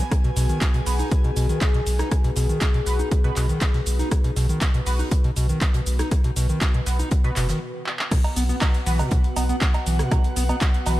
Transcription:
Already playing: B3 F#4 B4 G#5
0.11 G#4, kick, cross-stick, closed hi-hat, shaker
0.24 B2, closed hi-hat
0.36 B1 B2, snare, closed hi-hat, open hi-hat, shaker
0.49 D#3, closed hi-hat, shaker
0.61 kick, snare, clap, closed hi-hat, shaker
0.74 B2, closed hi-hat
0.86 B1 B3 F#4 B4, open hi-hat, shaker
0.99 D#4, closed hi-hat, shaker
1.11 kick, closed hi-hat, shaker
1.24 B2, closed hi-hat
1.36 B1 B2, closed hi-hat, open hi-hat, shaker
1.49 D#3, closed hi-hat, shaker
1.61 kick, snare, clap, closed hi-hat, shaker
1.74 B2, snare, closed hi-hat
1.86 B1, closed hi-hat, open hi-hat, shaker
1.99 D#4, cross-stick, snare, closed hi-hat, shaker
2.11 kick, cross-stick, closed hi-hat, shaker
2.24 B2, closed hi-hat
2.36 B1 B2, snare, closed hi-hat, open hi-hat, shaker
2.49 D#3, closed hi-hat, shaker
2.61 kick, snare, clap, closed hi-hat, shaker
2.74 B2, closed hi-hat
2.86 B1 B3 F#4 B4, snare, closed hi-hat, open hi-hat, shaker
2.99 D#4, closed hi-hat, shaker
3.11 kick, closed hi-hat, shaker
3.24 B2 B3 F#4 B4, closed hi-hat
3.36 B1 B2, clap, closed hi-hat, open hi-hat, shaker
3.49 D#3, closed hi-hat, shaker
3.61 kick, snare, clap, closed hi-hat, shaker
3.74 B2, snare, closed hi-hat
3.86 B1, closed hi-hat, open hi-hat, shaker
3.99 D#4, snare, closed hi-hat, shaker
4.11 kick, cross-stick, closed hi-hat, shaker
4.24 B2, closed hi-hat
4.36 B1 B2, snare, closed hi-hat, open hi-hat, shaker
4.49 D#3, closed hi-hat, shaker
4.61 kick, snare, clap, closed hi-hat, shaker
4.74 B2, closed hi-hat
4.86 B1 B3 F#4 B4, open hi-hat, shaker
4.99 D#4, closed hi-hat, shaker
5.11 kick, closed hi-hat, shaker
5.24 B2, closed hi-hat
5.36 B1 B2, closed hi-hat, open hi-hat, shaker
5.49 D#3, closed hi-hat, shaker
5.61 kick, snare, clap, closed hi-hat, shaker
5.74 B2, closed hi-hat
5.86 B1, open hi-hat, shaker
5.99 D#4, cross-stick, snare, closed hi-hat, shaker
6.11 kick, cross-stick, closed hi-hat, shaker
6.24 B2, closed hi-hat
6.36 B1 B2, snare, closed hi-hat, open hi-hat, shaker
6.49 D#3, closed hi-hat, shaker
6.61 kick, snare, clap, closed hi-hat, shaker
6.74 B2, closed hi-hat
6.86 B1 B3 F#4 B4, snare, closed hi-hat, open hi-hat, shaker
6.99 D#4, closed hi-hat, shaker
7.11 kick, closed hi-hat, shaker
7.24 B2 B3 F#4 B4, closed hi-hat
7.36 F#1 B2, snare, clap, closed hi-hat, open hi-hat, shaker
7.49 D#3, snare, closed hi-hat, shaker
7.86 clap
7.99 clap
8.11 B2 B3 F#4 B4, kick, cross-stick, closed hi-hat, crash, shaker
8.23 F#5, closed hi-hat, cowbell
8.30 B4
8.36 B1 B3 F#4, snare, closed hi-hat, open hi-hat, shaker
8.49 B3, closed hi-hat, shaker
8.61 kick, snare, clap, closed hi-hat, cowbell, shaker
8.74 closed hi-hat
8.86 B1 E3 B3 F#4 B4, open hi-hat, shaker
8.99 B2, closed hi-hat, cowbell, shaker
9.11 B2, kick, closed hi-hat, shaker
9.24 closed hi-hat
9.36 B1 B3, closed hi-hat, open hi-hat, cowbell, shaker
9.49 B3, closed hi-hat, shaker
9.61 kick, snare, clap, closed hi-hat, shaker
9.74 snare, closed hi-hat, cowbell
9.86 B1 E3, closed hi-hat, open hi-hat, shaker
9.99 B2, cross-stick, snare, closed hi-hat, shaker
10.11 B2, kick, cross-stick, closed hi-hat, cowbell, shaker
10.24 closed hi-hat
10.36 B1 B3, snare, closed hi-hat, open hi-hat, shaker
10.49 B3, closed hi-hat, cowbell, shaker
10.61 kick, snare, clap, closed hi-hat, shaker
10.74 closed hi-hat
10.86 B1 E3 B3 F#4 B4, snare, closed hi-hat, open hi-hat, cowbell, shaker

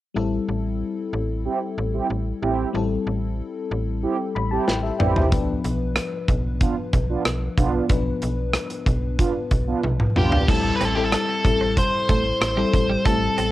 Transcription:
0.14 A1 G3 C4 E4 A4
0.49 A1
1.13 A1
1.45 C4 E4 G4
1.78 A1
1.94 C4 E4 G4
2.10 A1
2.42 A1 C4 E4 G4
2.73 A1 G3 C4 E4 A4
3.07 A1
3.71 A1
4.03 C4 E4 G4
4.35 A1 B5
4.51 C4 E4 G4 A5
4.68 A1 E4 C5 G5, snare
4.83 G4 E5
4.99 A1 C4 E4 G4 B4 D5 G5, mid tom
5.15 G4 E5, floor tom
5.31 B1 F3 B3 D4 B4, kick, closed hi-hat
5.64 B1, closed hi-hat
5.96 cross-stick, closed hi-hat
6.28 B1, kick, closed hi-hat
6.61 B3 D4 F4, kick, closed hi-hat
6.93 B1, kick, closed hi-hat
7.09 B3 D4 F4
7.25 B1, cross-stick, closed hi-hat
7.58 B1 B3 D4 F4, kick, closed hi-hat
7.89 B1 F3 B3 D4 B4, kick, closed hi-hat
8.22 B1, closed hi-hat
8.54 cross-stick, closed hi-hat
8.70 closed hi-hat
8.86 B1, kick, closed hi-hat
9.18 B3 D4 F4, kick, closed hi-hat
9.51 B1, kick, closed hi-hat
9.67 B3 D4 F4
9.83 B1, high tom
10.00 mid tom
10.15 B1 F3 B3 D4 F4 G4 B4, mid tom
10.32 floor tom
10.47 A1 G3 A3 C4 E4 A4, kick, crash
10.76 B4
10.80 A1 C4, closed hi-hat
10.85 A4
10.95 G3 C4 E4 G4 A4, muted clean electric guitar stroke
11.04 A4
11.12 D4 A4, cross-stick, closed hi-hat
11.29 muted clean electric guitar stroke
11.45 A1 G3 C4 E4 A4, kick, closed hi-hat
11.61 C4
11.77 C5, kick, closed hi-hat
12.09 A1 A3, kick, closed hi-hat
12.41 A1 C5, cross-stick, closed hi-hat
12.57 G3 C4 E4 A4
12.74 A1, muted clean electric guitar stroke, kick, closed hi-hat
12.90 G3
13.05 A1 G3 A3 C4 E4 A4, kick, closed hi-hat
13.38 A1 C4, closed hi-hat

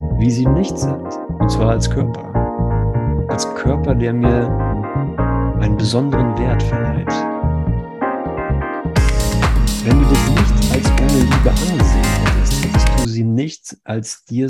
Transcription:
Already playing: A#3 C#4 D#4 G#4 A#4 A#5
0.10 A#1, muted clean electric guitar stroke, tambourine, high conga
0.22 tambourine
0.35 tambourine
0.45 C#2 C4 C#4 D#4 F4 G4 C5, tambourine
0.59 tambourine
0.69 muted clean electric guitar stroke, tambourine, high conga
0.81 C#3 D#4 F4 G4 C5, tambourine
0.94 tambourine
1.05 D#4 F4 G4 C5
1.16 tambourine
1.28 tambourine, high conga
1.40 A#1 C#4 D#4 G#4 A#4 C5 A#5 C6, tambourine
1.52 tambourine
1.64 tambourine
1.76 A#1, tambourine
1.88 tambourine
1.99 A#2, muted clean electric guitar stroke, tambourine, high conga
2.12 tambourine
2.24 tambourine
2.34 A#1 A#3 D4 F4 G#4 A#4, tambourine
2.48 tambourine
2.58 A#1, muted clean electric guitar stroke, tambourine, high conga
2.70 G#1 D4 G#4 A#4, tambourine
2.83 tambourine
2.94 A#2 D4 G#4 A#4, low conga
3.06 D2, tambourine
3.18 tambourine, high conga, low conga
3.29 A#3 C#4 D#4 G#4 A#4 C#5, tambourine
3.41 tambourine
3.53 tambourine
3.65 D#2, tambourine, low conga
3.77 tambourine
3.89 A#1, muted clean electric guitar stroke, tambourine, high conga
4.00 tambourine
4.13 tambourine
4.23 C#2 C4 C#4 D#4 F4 G4 C5, tambourine
4.36 tambourine
4.47 G#1, muted clean electric guitar stroke, tambourine, high conga
4.59 D#4 F4 G4 C5, tambourine
4.71 G#2, tambourine
4.83 D#4 F4 G4 C5
4.95 C#3, tambourine
5.07 tambourine, high conga
5.18 A#1 C#4 D#4 G#4 A#4 C5, tambourine
5.31 tambourine
5.43 tambourine
5.54 A#1, tambourine
5.66 tambourine
5.77 A#2, muted clean electric guitar stroke, tambourine, high conga
5.90 tambourine
6.02 tambourine
6.12 A#1 A#3 D4 F4 G#4 A#4, tambourine
6.25 tambourine
6.36 A#1, muted clean electric guitar stroke, tambourine, high conga
6.49 G#1 D4 G#4 A#4, tambourine
6.60 tambourine
6.72 A#2 D4 G#4 A#4, low conga
6.84 D2, tambourine
6.96 tambourine, high conga, low conga
7.07 A#3 C#4 D#4 G#4 A#4 C#5, tambourine
7.19 tambourine
7.31 tambourine
7.43 D#2, tambourine, low conga
7.54 tambourine
7.66 A#1, muted clean electric guitar stroke, tambourine, high conga
7.79 tambourine
7.90 tambourine
8.01 C4 C#4 D#4 F4 G4 C5, tambourine
8.14 tambourine
8.25 muted clean electric guitar stroke, tambourine, high conga
8.37 D#4 F4 G4 C5, muted fingered electric bass stroke, tambourine
8.49 C#2, tambourine
8.61 D#4 F4 G4 C5, tambourine
8.73 tambourine
8.85 tambourine, high conga
8.96 A#1 G#3 C#4 D#4 G#4 A#4 C5 A#5, kick, closed hi-hat, crash, tambourine
9.09 finger snap, closed hi-hat, tambourine
9.20 muted clean electric guitar stroke, open hi-hat, tambourine
9.31 A#1, muted clean electric guitar stroke, closed hi-hat, tambourine
9.43 kick, clap, closed hi-hat, tambourine
9.56 A#2, muted clean electric guitar stroke, tambourine, high conga
9.67 open hi-hat, tambourine
9.79 closed hi-hat, tambourine
9.90 A#1 D4 F4 G#4 A#4 D5, kick, closed hi-hat, tambourine
10.03 muted clean electric guitar stroke, tambourine
10.14 A#1 D4 F4 G#4 A#4, open hi-hat, tambourine, high conga
10.27 G#1, closed hi-hat, tambourine
10.38 muted clean electric guitar stroke, kick, clap, closed hi-hat, tambourine
10.50 A#2, muted clean electric guitar stroke, low conga
10.62 D2, open hi-hat, tambourine
10.74 finger snap, tambourine, high conga, low conga
10.85 C#4 D#4 G#4 A#4 C#5, kick, closed hi-hat, tambourine
10.98 finger snap, closed hi-hat
11.09 muted clean electric guitar stroke, open hi-hat, tambourine
11.21 D#2, muted clean electric guitar stroke, closed hi-hat, tambourine, low conga
11.31 kick, clap, closed hi-hat, tambourine
11.44 A#1, muted clean electric guitar stroke, tambourine, high conga
11.56 open hi-hat, tambourine
11.68 closed hi-hat, tambourine
11.79 C#2 C#4 D#4 F4 G4 C6, kick, closed hi-hat, tambourine
11.92 muted clean electric guitar stroke, tambourine
12.03 G#1 D#4 F4 G4 C5, open hi-hat, tambourine, high conga
12.15 closed hi-hat, tambourine
12.27 G#2, muted clean electric guitar stroke, kick, clap, closed hi-hat, tambourine
12.39 muted clean electric guitar stroke
12.50 C#3, open hi-hat, tambourine
12.63 finger snap, closed hi-hat, tambourine, high conga
12.74 A#1 C#4 D#4 G#4 A#4 C5, kick, closed hi-hat, tambourine
12.86 finger snap, closed hi-hat, tambourine
12.98 muted clean electric guitar stroke, open hi-hat, tambourine

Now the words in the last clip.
wie sie nicht sind. Und zwar als Körper. Als Körper, der mir einen besonderen Wert verleiht. Wenn du dich nicht als ohne Liebe angesehen hättest, hättest du sie nicht als dir